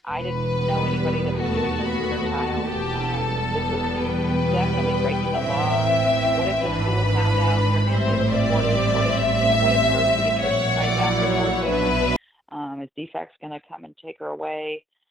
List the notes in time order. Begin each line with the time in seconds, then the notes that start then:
0.08 E1 E2 B4
0.54 G3 B3
1.40 D#2 A3 B3 F#4 A5
1.83 A3 B3 B5
2.28 A5
2.68 E1 E2 G4
3.13 G3 B3 A4
3.99 E1 E2 B4 G5
4.44 G3 B3
5.36 A1 A2 E3 C4 E5
5.81 E3 C4
6.63 G#1 G#2 E3 D4 B4 B5
7.06 E3 D4
7.89 A1 A2 G3 C4 C5 E5
8.32 G3 C4 D5
9.16 A1 A2 E5
9.59 G3 C4
10.41 A#1 A#2 C#5 F#5
10.83 F#3 E4 D5
11.25 C#5
11.65 B1 B2 F#3 D4 B4 E5
12.09 F#3 D4